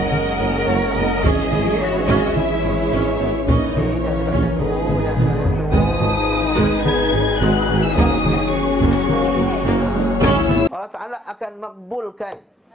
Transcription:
Already playing: F#1 C#3 F#3 G#3 C#4 G#4 C#5 D#5 F#5
0.12 A#4, taiko mid
0.40 F#1 C#4
0.67 F#1 C#4 C#5
0.96 F#1 B3 D#5
1.23 G#1 E3 G#3 C#4 G#4 E5, taiko
1.52 G#1 B3, taiko mid
1.80 F#4 C#5
2.08 G#1 C#4 D#5, taiko
2.36 E4 E5, taiko mid
2.64 G#1 C#4 C#5
2.92 G#1 C#4
3.20 G#1 B3 E4
3.48 A#1 E3 A#3 C#4 D#4 C#5 D#5, taiko
3.76 A#1 B3 C#5, taiko mid
4.05 C#4
4.33 A#1 C#4, taiko
4.60 G#1 D#3 G#3 B3 D#4 G#4 B4 D#5, taiko mid
4.89 G#1 B3, taiko mid
5.17 G#1 B3, taiko low-mid
5.45 G#1 A#3, taiko low
5.72 G#1 G#2 D#3 G#3 B3 D#4 G#4 B4 D#6, taiko
6.00 G#1 G#2 F#3, taiko mid
6.57 G#1 G#2 G#3, taiko
6.85 G#2 B3 G#4 G#6, taiko mid
7.13 G#1 G#2 G#3
7.41 G#1 G#2 G#3 F#4 F#6
7.69 G#1 G#2 F#3
7.84 E4 E6
7.97 F#1 F#2 G#2 F#3 A#3 D#4 F#4 C#5 D#6, taiko
8.25 F#1 F#2 G#3, taiko mid
8.53 C#4 C#6
8.81 F#1 F#2 A#3, taiko
9.09 G#2 A#3, taiko mid
9.37 F#1 F#2 A#3
9.65 F#1 F#2 A#3
9.93 F#1 F#2 G#3
10.21 G#1 G#2 C#4 E4 G#4 E6, taiko
10.49 G#1 G#2 B3, taiko mid

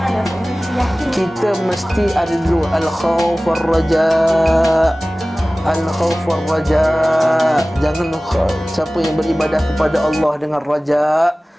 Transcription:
Already playing: F#2 A#5 C#6
0.07 A#3 F5, shaker
0.24 F#5, snare, shaker
0.44 C#4 C#5, shaker
0.61 D#3 F#6, closed hi-hat, shaker
0.80 A#3 F#5, kick, shaker
0.99 A#2 F#3 F#6, shaker
1.17 A#3 C#6, shaker
1.35 A#2 G#5, shaker
1.54 C#4 F5, closed hi-hat, shaker
1.71 F#2 D#3 F#5, snare, shaker
1.77 shaker
1.81 shaker
1.86 A#3 F#6, claves, shaker
1.91 kick, shaker
2.00 shaker
2.05 F#3, closed hi-hat, shaker
2.09 F#5, shaker
2.26 A#3 F#5, shaker
2.32 shaker
2.37 shaker
2.42 F#2 F#5, kick, shaker
2.46 shaker
2.63 C#4 C#6
2.81 D#3 A#5, closed hi-hat, shaker
2.84 shaker
2.87 shaker
2.89 shaker
2.91 shaker
2.93 shaker
2.96 shaker
2.98 C#2 A#3 F5, shaker
3.17 F#3 F#5, snare, shaker
3.35 A#3 C#5, shaker
3.53 F#6, closed hi-hat, claves, shaker
3.72 C#4 F#5, kick, shaker
3.91 D#3 F#6, shaker
4.10 A#3 C#6, shaker
4.27 C#2 F#3 G#5, closed hi-hat, shaker
4.46 A#3 F5, kick, claves, shaker
4.64 F#5, snare, shaker
4.83 C#4 F#6, kick
5.01 F#2 D#3 F#5, closed hi-hat, shaker
5.19 A#3 F#5, shaker
5.37 F#2 G#3 F5, kick, shaker
5.57 B3 C#6
5.74 A#5, closed hi-hat, shaker
5.78 shaker
5.83 shaker
5.88 shaker
5.92 C#4 F5, shaker
5.97 shaker
6.02 shaker
6.07 snare, shaker
6.11 F3 F5
6.30 B3 C#5, shaker
6.47 G#3 F6, closed hi-hat, shaker
6.65 B3 F5, kick, shaker
6.84 A#2 F6, shaker
7.03 C#4 C#6, shaker
7.13 shaker
7.21 B2 F3 G#5, closed hi-hat, shaker
7.31 shaker
7.40 B3 F5, shaker
7.49 shaker
7.57 F#2 G#3 F5, snare, shaker
7.67 shaker
7.75 B3 F6, kick, claves
7.86 claves
7.94 F5, closed hi-hat, claves, shaker
8.04 claves
8.13 C#4 F5, shaker
8.31 F#2 F3 F5, kick, shaker
8.49 B3 C#6, shaker
8.67 G#3 A#5, closed hi-hat, shaker
8.86 C#2 B3 F5, shaker
9.04 F5, snare, shaker
9.22 C#4 C#5, shaker
9.40 F3 F6, closed hi-hat, claves, shaker
9.59 B3 F5, kick, shaker
9.77 G#3 F6, shaker
9.95 B3 C#6, shaker
9.99 shaker
10.02 shaker
10.05 shaker
10.07 shaker
10.11 claves, shaker
10.13 C#2 G#5, closed hi-hat, shaker

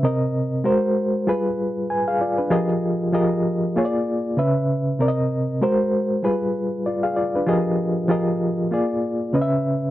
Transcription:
0.03 C3 C4 A#4 D#5
0.64 G#3 F#4 A#4 C5
1.27 G3 F4 G#4 B4
1.90 B4 G#5
2.08 G#4 F5
2.21 F4 D5
2.38 D4 B4
2.50 F3 F4 G4 G#4 A#4 D#5
3.12 F3 F4 G4 G#4 A#4 D#5
3.76 A#3 F4 G#4 C#5
3.85 D5
4.37 C#3 C#4 B4 E5
4.99 C3 C4 A#4 D5
5.08 D#5
5.61 G#3 F#4 A#4 C5
6.23 G3 F4 G#4 B4
6.86 F4 D5
7.03 G#4 F5
7.16 F4 D5
7.35 D4 B4
7.47 F3 F4 G4 G#4 A#4 D#5
8.08 F3 F4 G4 G#4 A#4 D#5
8.71 A#3 F4 G#4 D5
9.33 C#3 C#4 B4 D#5
9.42 E5

